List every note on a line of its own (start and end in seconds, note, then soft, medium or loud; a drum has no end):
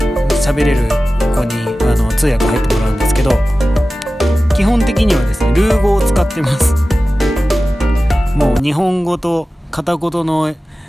0.00 0.89 F3 medium
0.00 0.29 A3 medium
0.00 0.13 A3 medium
0.00 1.50 D4 medium
0.00 0.13 D4 medium
0.00 0.13 F4 medium
0.00 0.59 A4 medium
0.00 0.13 A4 medium
0.00 closed hi-hat medium
0.00 shaker medium
0.16 0.53 F1 medium
0.16 0.26 C5 medium
0.16 shaker medium
0.30 1.19 A3 medium
0.30 0.74 D5 medium
0.30 snare loud
0.30 closed hi-hat medium
0.30 shaker medium
0.46 shaker soft
0.60 0.85 G1 loud
0.60 0.73 A3 medium
0.60 0.73 D4 medium
0.60 0.73 F4 medium
0.60 0.90 A4 medium
0.60 0.73 A4 medium
0.60 closed hi-hat soft
0.77 shaker medium
0.90 1.40 F1 loud
0.90 3.30 F3 medium
0.90 2.39 A4 medium
0.90 1.02 D5 loud
0.90 closed hi-hat medium
0.90 shaker medium
1.06 shaker medium
1.20 1.33 A3 medium
1.20 1.79 A3 medium
1.20 1.33 D4 medium
1.20 1.33 F4 medium
1.20 1.33 G4 medium
1.20 1.32 C5 medium
1.20 closed hi-hat medium
1.20 shaker soft
1.36 1.47 D5 medium
1.36 shaker medium
1.50 2.10 D4 medium
1.50 closed hi-hat medium
1.50 shaker medium
1.66 1.76 A4 medium
1.66 shaker soft
1.80 2.05 A1 medium
1.80 1.93 A3 medium
1.80 2.69 A3 medium
1.80 1.93 D4 medium
1.80 1.93 F4 medium
1.80 1.93 G4 medium
1.80 1.92 A4 medium
1.80 closed hi-hat soft
1.80 shaker medium
1.96 shaker medium
2.10 2.48 F1 loud
2.10 3.90 D4 medium
2.10 closed hi-hat medium
2.10 shaker medium
2.26 shaker soft
2.40 2.53 A3 medium
2.40 2.53 D4 medium
2.40 2.53 F4 medium
2.40 2.99 A4 medium
2.40 2.52 A4 medium
2.40 2.53 A4 medium
2.40 snare medium
2.40 closed hi-hat medium
2.40 shaker medium
2.56 2.93 F1 medium
2.56 cross-stick medium
2.56 high timbale medium
2.56 shaker medium
2.70 3.37 A3 medium
2.70 3.14 A4 medium
2.70 snare loud
2.70 closed hi-hat medium
2.70 shaker medium
2.86 high timbale medium
2.86 shaker medium
3.00 3.25 G1 medium
3.00 3.13 A3 medium
3.00 3.13 D4 medium
3.00 3.13 F4 medium
3.00 3.30 A4 medium
3.00 3.13 A4 medium
3.00 closed hi-hat soft
3.00 high timbale medium
3.00 shaker medium
3.16 snare medium
3.16 shaker medium
3.30 3.80 G1 loud
3.30 5.69 G3 medium
3.30 4.79 G4 medium
3.30 3.41 D5 loud
3.30 kick loud
3.30 closed hi-hat medium
3.30 shaker medium
3.46 shaker medium
3.60 4.19 A#3 medium
3.60 3.73 A#3 medium
3.60 3.73 D4 medium
3.60 3.73 G4 medium
3.60 3.73 A#4 medium
3.60 3.72 C5 medium
3.60 closed hi-hat medium
3.60 shaker soft
3.76 3.86 D5 medium
3.76 kick loud
3.76 shaker medium
3.90 4.50 D4 medium
3.90 closed hi-hat medium
3.90 shaker medium
4.06 4.16 C5 medium
4.06 shaker soft
4.20 4.52 D2 medium
4.20 4.33 A#3 medium
4.20 5.09 A#3 medium
4.20 4.33 D4 medium
4.20 4.33 G4 medium
4.20 4.33 A#4 medium
4.20 4.31 D5 medium
4.20 snare loud
4.20 closed hi-hat soft
4.36 shaker medium
4.50 4.88 G1 loud
4.50 6.30 D4 medium
4.50 4.62 D5 medium
4.50 kick loud
4.50 closed hi-hat medium
4.50 shaker medium
4.67 shaker soft
4.80 4.93 A#3 medium
4.80 4.93 D4 medium
4.80 5.40 G4 medium
4.80 4.93 G4 medium
4.80 4.93 C5 medium
4.80 closed hi-hat medium
4.80 shaker medium
4.96 5.33 G1 medium
4.96 5.06 C5 medium
4.96 kick medium
4.96 shaker medium
5.10 5.99 A#3 medium
5.10 5.53 C5 medium
5.10 snare loud
5.10 closed hi-hat medium
5.10 shaker medium
5.26 shaker medium
5.40 5.65 A1 loud
5.40 5.53 A#3 medium
5.40 5.53 D4 medium
5.40 5.56 F4 medium
5.40 5.53 G4 medium
5.40 5.53 A#4 medium
5.40 closed hi-hat soft
5.56 5.70 G4 medium
5.56 shaker medium
5.70 6.20 G1 loud
5.70 8.10 G3 medium
5.70 7.19 G4 medium
5.70 5.81 D5 loud
5.70 kick loud
5.70 closed hi-hat medium
5.70 shaker medium
5.87 shaker medium
6.00 6.13 A#3 medium
6.00 6.59 A#3 medium
6.00 6.13 D4 medium
6.00 6.13 G4 medium
6.00 6.13 A#4 medium
6.00 6.11 C5 medium
6.00 closed hi-hat medium
6.00 shaker soft
6.16 6.26 D5 medium
6.16 kick loud
6.16 shaker medium
6.30 6.90 D4 medium
6.30 closed hi-hat medium
6.30 shaker medium
6.46 6.56 C5 medium
6.46 shaker soft
6.60 6.85 D2 medium
6.60 7.49 A#3 medium
6.60 6.73 A#3 medium
6.60 6.73 D4 medium
6.60 6.73 G4 medium
6.60 6.73 A#4 medium
6.60 6.72 A#4 medium
6.60 kick medium
6.60 closed hi-hat soft
6.76 shaker medium
6.90 7.29 G1 loud
6.90 8.60 D4 medium
6.90 7.02 A#4 medium
6.90 kick loud
6.90 closed hi-hat medium
6.90 shaker medium
7.07 shaker soft
7.20 7.33 A#3 medium
7.20 7.33 D4 medium
7.20 7.79 G4 medium
7.20 7.33 G4 medium
7.20 7.33 A4 medium
7.20 snare medium
7.20 closed hi-hat medium
7.20 shaker medium
7.36 7.73 G1 medium
7.36 7.46 C5 medium
7.36 high timbale medium
7.36 shaker medium
7.50 8.17 A#3 medium
7.50 7.94 D5 medium
7.50 snare loud
7.50 closed hi-hat medium
7.50 shaker medium
7.67 shaker medium
7.80 8.12 A1 loud
7.80 7.93 A#3 medium
7.80 7.93 D4 medium
7.80 8.10 G4 medium
7.80 7.93 G4 medium
7.80 7.93 A#4 medium
7.80 closed hi-hat soft
7.80 high timbale medium
7.97 shaker medium
8.10 8.60 F1 loud
8.10 8.60 F3 medium
8.10 8.60 A4 medium
8.10 8.22 F5 loud
8.10 kick loud
8.10 closed hi-hat medium
8.10 shaker medium
8.26 shaker medium
8.40 8.60 A3 medium
8.40 8.53 A3 medium
8.40 8.53 D4 medium
8.40 8.53 F4 medium
8.40 8.53 A4 medium
8.40 8.51 D5 medium
8.40 closed hi-hat medium
8.40 shaker soft
8.56 8.60 F5 medium
8.56 kick loud
8.56 shaker medium